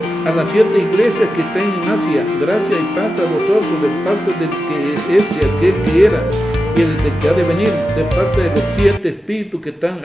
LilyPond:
<<
  \new Staff \with { instrumentName = "Soft synth lead" } { \time 4/4 \key f \mixolydian \tempo 4 = 134 f'8. g'16 g'2~ g'8 r8 | ees'8. f'4 g'16 ees'8. f'8. g'8 | ees'8. f'16 r2. | a'8. bes'4 c''16 a'8. bes'8. r8 |
c''8. d''4 ees''16 c''8. d''8. r8 | }
  \new Staff \with { instrumentName = "Clean electric guitar" } { \time 4/4 \key f \mixolydian <f g'>8 f'8 bes8 ees'16 f'16 f'16 g'16 f'8 bes8 g'8 | <f g'>8 f'8 c'8 f'8 g'8 f'8 c'8 g'8 | <f g'>8 f'8 c'8 f'8 g'8 ees'16 f'16 c'8 g'8 | g8 c'16 d'16 bes8 d'4 d'8 bes8 f8 |
<f g'>8 f'8 bes8 f'8 g'8 f'8 bes8 f'16 g'16 | }
  \new Staff \with { instrumentName = "Overdriven electric guitar" } { \time 4/4 \key f \mixolydian <g, ees f bes ees' g'>4 <f bes ees' g'>8 <f bes ees' g'>8 <g, ees f bes ees' g'>4 <f bes ees' g'>8 <f bes ees' g'>8 | <f c' f' g'>4 <f c' f' g'>8 <c' f' g'>8 <f c' f' g'>4 <f c' f' g'>8 <c' f' g'>8 | <f c' f' g'>4 <f c' f' g'>8 <c' f' g'>8 <f c' f' g'>4 <f c' f' g'>8 <c' f' g'>8 | <g, d g bes d' a'>4 <g bes d'>4 <g, d g bes d' a'>4 <g bes d' a'>8 <f bes ees' g'>8 |
<g, ees f bes ees' g'>4 <f bes ees' g'>4 <g, ees f bes ees' g'>4 <f bes ees' g'>8 <f bes ees' g'>8 | }
  \new Staff \with { instrumentName = "Picked electric bass" } { \clef bass \time 4/4 \key f \mixolydian r1 | r1 | r1 | g,,8. bes,,16 d,8 bes,,8 bes,,8 a,,8 a,,8 g,,8 |
g,,4. a,,8 bes,,8 g,,8 bes,,8 g,,8 | }
  \new DrumStaff \with { instrumentName = "Drums" } \drummode { \time 4/4 r4 r4 r4 r4 | r4 r4 r4 r4 | r4 r4 r4 sn8 sn16 sn16 | <hh bd>8 hh8 <hh sn>8 hh8 hh8 <hh bd>8 <hh sn>8 <hh bd>8 |
hh8 hh8 <hh sn>8 hh8 <hh bd>8 <hh bd>8 <hh sn>8 <hh bd>8 | }
>>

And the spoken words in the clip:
a las siete iglesias que están en Asia, gracia y paz a vosotros de parte del que es de aquel que era y el del que ha de venir, de parte de los siete espíritus que están